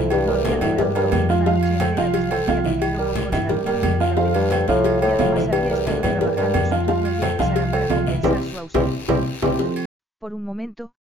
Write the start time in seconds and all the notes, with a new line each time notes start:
Already playing: C2 F2 E3 E4 E5
0.10 G2, cowbell, high conga, low agogo, long guiro
0.28 E2 G3 G4 A#4, high conga
0.45 D2, cowbell, high conga, low timbale, low agogo, short guiro
0.61 G2 E3 E4 E5, cowbell, low conga, low agogo, short guiro
0.78 E2 G3 G4 A#4, cowbell, high conga, low conga, long guiro
0.95 G2 G3 G4 A#4, cowbell, high conga, low agogo
1.12 F2, cowbell, high conga, low timbale, low agogo, short guiro
1.29 F3 F4 F5, high conga, short guiro
1.46 F3 F4 F5, cowbell, high conga, long guiro
1.63 high conga, low agogo
1.80 A3 A4 C5, cowbell, high conga, low timbale, low agogo, short guiro
1.96 C2 F3 F4 F5, cowbell, high conga, short guiro
2.14 cowbell, high conga, low agogo, long guiro
2.31 A3 A4 C5, high conga, low agogo
2.47 C2 F3 F4 F5, cowbell, high conga, low timbale, low agogo, short guiro
2.64 E3 E4 E5, high conga, short guiro
2.82 cowbell, low agogo, long guiro
2.98 G3 G4 A#4, high conga
3.15 cowbell, high conga, low timbale, low agogo, short guiro
3.32 G2 E3 E4 E5, cowbell, low conga, low agogo, short guiro
3.49 G3 G4 A#4, cowbell, high conga, low conga, long guiro
3.66 G3 G4 A#4, cowbell, high conga, low agogo
3.83 F2, cowbell, high conga, low timbale, low agogo, short guiro
4.00 F3 F4 F5, high conga, short guiro
4.17 F2 F3 F4 F5, cowbell, high conga, long guiro
4.34 G2, high conga, low agogo
4.51 A3 A4 C5, cowbell, high conga, low timbale, low agogo, short guiro
4.68 C2 A2 F3 F4 F5, cowbell, high conga, short guiro
4.84 cowbell, high conga, low agogo, long guiro
5.01 A2 A3 A4 C5, high conga, low agogo
5.19 C2 F3 F4 F5, cowbell, high conga, low timbale, low agogo, short guiro
5.35 F2 E3 E4 E5, high conga, short guiro
5.52 G2, cowbell, high conga, low agogo, long guiro
5.69 E2 G3 G4 A#4, high conga
5.86 D2, cowbell, high conga, low timbale, low agogo, short guiro
6.03 E2 G2 E3 E4 E5, cowbell, low conga, low agogo, short guiro
6.21 G3 G4 A#4, cowbell, high conga, low conga, long guiro
6.37 G2 G3 G4 A#4, cowbell, high conga, low agogo
6.54 F2, cowbell, high conga, low timbale, low agogo, short guiro
6.71 F3 F4 F5, high conga, short guiro
6.88 F3 F4 F5, cowbell, high conga, long guiro
7.05 high conga, low agogo
7.22 A3 A4 C5, cowbell, high conga, low timbale, low agogo, short guiro
7.39 C2 F3 F4 F5, cowbell, high conga, short guiro
7.56 cowbell, high conga, low agogo, long guiro
7.73 A3 A4 C5, high conga, low agogo
7.89 C2 F3 F4 F5, cowbell, high conga, low timbale, low agogo, short guiro
8.07 E3 E4 E5, high conga, short guiro
8.23 C2 E2 C4 E4 G4, cowbell, high conga, high timbale, long guiro
8.74 C2 E2 C4 E4 G4, cowbell, high conga, high timbale, long guiro
9.08 C2 E2 C4 E4 G4, cowbell, high conga, high timbale, long guiro
9.42 C2 E2 C4 E4 G4, cowbell, high conga, high timbale, long guiro
9.59 F3 A3 C4, cowbell, high conga, long guiro
9.76 high conga, low agogo